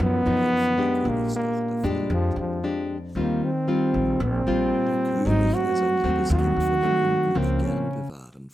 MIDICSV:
0, 0, Header, 1, 4, 480
1, 0, Start_track
1, 0, Tempo, 525394
1, 957, Time_signature, 4, 2, 24, 8
1, 7399, End_track
2, 0, Start_track
2, 0, Title_t, "Trombone"
2, 0, Program_c, 0, 57
2, 33, Note_on_c, 0, 59, 118
2, 996, Note_on_c, 0, 58, 95
2, 1009, Note_off_c, 0, 59, 0
2, 1216, Note_off_c, 0, 58, 0
2, 1244, Note_on_c, 0, 58, 92
2, 1669, Note_off_c, 0, 58, 0
2, 1709, Note_on_c, 0, 55, 73
2, 1918, Note_off_c, 0, 55, 0
2, 1949, Note_on_c, 0, 53, 88
2, 2158, Note_off_c, 0, 53, 0
2, 2193, Note_on_c, 0, 53, 77
2, 2623, Note_off_c, 0, 53, 0
2, 2918, Note_on_c, 0, 58, 77
2, 3147, Note_on_c, 0, 60, 89
2, 3161, Note_off_c, 0, 58, 0
2, 3853, Note_off_c, 0, 60, 0
2, 3870, Note_on_c, 0, 60, 99
2, 4817, Note_on_c, 0, 63, 100
2, 4831, Note_off_c, 0, 60, 0
2, 5063, Note_on_c, 0, 66, 104
2, 5076, Note_off_c, 0, 63, 0
2, 5771, Note_off_c, 0, 66, 0
2, 5777, Note_on_c, 0, 66, 110
2, 6746, Note_on_c, 0, 60, 89
2, 6760, Note_off_c, 0, 66, 0
2, 6987, Note_on_c, 0, 61, 82
2, 7001, Note_off_c, 0, 60, 0
2, 7399, Note_off_c, 0, 61, 0
2, 7399, End_track
3, 0, Start_track
3, 0, Title_t, "Nylon-string guitar"
3, 0, Program_c, 1, 24
3, 0, Note_on_c, 1, 42, 56
3, 0, Note_on_c, 1, 53, 52
3, 0, Note_on_c, 1, 63, 59
3, 200, Note_off_c, 1, 53, 0
3, 205, Note_off_c, 1, 63, 0
3, 235, Note_on_c, 1, 53, 60
3, 244, Note_on_c, 1, 63, 73
3, 678, Note_off_c, 1, 53, 0
3, 682, Note_off_c, 1, 63, 0
3, 710, Note_on_c, 1, 56, 64
3, 715, Note_on_c, 1, 62, 61
3, 720, Note_on_c, 1, 67, 64
3, 935, Note_off_c, 1, 42, 0
3, 953, Note_on_c, 1, 46, 54
3, 1637, Note_off_c, 1, 56, 0
3, 1637, Note_off_c, 1, 62, 0
3, 1641, Note_off_c, 1, 67, 0
3, 1677, Note_on_c, 1, 56, 62
3, 1681, Note_on_c, 1, 62, 66
3, 1685, Note_on_c, 1, 67, 73
3, 1892, Note_off_c, 1, 46, 0
3, 1926, Note_on_c, 1, 41, 57
3, 2360, Note_off_c, 1, 56, 0
3, 2362, Note_off_c, 1, 62, 0
3, 2362, Note_off_c, 1, 67, 0
3, 2408, Note_on_c, 1, 56, 52
3, 2412, Note_on_c, 1, 62, 59
3, 2416, Note_on_c, 1, 67, 59
3, 2714, Note_off_c, 1, 56, 0
3, 2714, Note_off_c, 1, 62, 0
3, 2714, Note_off_c, 1, 67, 0
3, 2859, Note_off_c, 1, 41, 0
3, 2886, Note_on_c, 1, 51, 54
3, 2888, Note_on_c, 1, 55, 50
3, 2890, Note_on_c, 1, 60, 54
3, 2898, Note_on_c, 1, 65, 56
3, 3192, Note_off_c, 1, 55, 0
3, 3194, Note_off_c, 1, 60, 0
3, 3196, Note_off_c, 1, 65, 0
3, 3360, Note_on_c, 1, 55, 53
3, 3364, Note_on_c, 1, 60, 51
3, 3367, Note_on_c, 1, 65, 57
3, 3819, Note_off_c, 1, 51, 0
3, 3837, Note_off_c, 1, 55, 0
3, 3837, Note_off_c, 1, 60, 0
3, 3840, Note_off_c, 1, 65, 0
3, 3842, Note_on_c, 1, 46, 56
3, 4084, Note_on_c, 1, 55, 69
3, 4088, Note_on_c, 1, 60, 68
3, 4092, Note_on_c, 1, 65, 75
3, 4764, Note_off_c, 1, 55, 0
3, 4766, Note_off_c, 1, 60, 0
3, 4767, Note_off_c, 1, 65, 0
3, 4777, Note_off_c, 1, 46, 0
3, 4806, Note_on_c, 1, 44, 56
3, 4806, Note_on_c, 1, 54, 50
3, 4810, Note_on_c, 1, 57, 52
3, 4815, Note_on_c, 1, 60, 64
3, 5484, Note_off_c, 1, 54, 0
3, 5486, Note_off_c, 1, 57, 0
3, 5489, Note_off_c, 1, 60, 0
3, 5518, Note_on_c, 1, 54, 63
3, 5520, Note_on_c, 1, 57, 65
3, 5523, Note_on_c, 1, 60, 73
3, 5739, Note_off_c, 1, 44, 0
3, 5752, Note_on_c, 1, 51, 54
3, 6200, Note_off_c, 1, 54, 0
3, 6200, Note_off_c, 1, 57, 0
3, 6203, Note_off_c, 1, 60, 0
3, 6235, Note_on_c, 1, 54, 60
3, 6239, Note_on_c, 1, 57, 59
3, 6242, Note_on_c, 1, 60, 59
3, 6679, Note_off_c, 1, 54, 0
3, 6679, Note_off_c, 1, 57, 0
3, 6682, Note_off_c, 1, 60, 0
3, 6691, Note_off_c, 1, 51, 0
3, 6714, Note_on_c, 1, 49, 59
3, 6717, Note_on_c, 1, 53, 58
3, 6719, Note_on_c, 1, 58, 50
3, 6723, Note_on_c, 1, 60, 58
3, 7194, Note_off_c, 1, 53, 0
3, 7195, Note_off_c, 1, 58, 0
3, 7197, Note_off_c, 1, 60, 0
3, 7399, Note_off_c, 1, 49, 0
3, 7399, End_track
4, 0, Start_track
4, 0, Title_t, "Upright bass"
4, 0, Program_c, 2, 32
4, 0, Note_on_c, 2, 42, 111
4, 220, Note_off_c, 2, 42, 0
4, 240, Note_on_c, 2, 42, 83
4, 462, Note_off_c, 2, 42, 0
4, 959, Note_on_c, 2, 34, 90
4, 1182, Note_off_c, 2, 34, 0
4, 1678, Note_on_c, 2, 41, 88
4, 1901, Note_off_c, 2, 41, 0
4, 1918, Note_on_c, 2, 41, 106
4, 2141, Note_off_c, 2, 41, 0
4, 2157, Note_on_c, 2, 41, 84
4, 2381, Note_off_c, 2, 41, 0
4, 2878, Note_on_c, 2, 39, 80
4, 3102, Note_off_c, 2, 39, 0
4, 3601, Note_on_c, 2, 34, 90
4, 3823, Note_off_c, 2, 34, 0
4, 3839, Note_on_c, 2, 34, 106
4, 4062, Note_off_c, 2, 34, 0
4, 4080, Note_on_c, 2, 34, 82
4, 4303, Note_off_c, 2, 34, 0
4, 4798, Note_on_c, 2, 32, 86
4, 5022, Note_off_c, 2, 32, 0
4, 5516, Note_on_c, 2, 39, 83
4, 5741, Note_off_c, 2, 39, 0
4, 5755, Note_on_c, 2, 39, 103
4, 5980, Note_off_c, 2, 39, 0
4, 5998, Note_on_c, 2, 39, 85
4, 6221, Note_off_c, 2, 39, 0
4, 6717, Note_on_c, 2, 37, 95
4, 6941, Note_off_c, 2, 37, 0
4, 7399, End_track
0, 0, End_of_file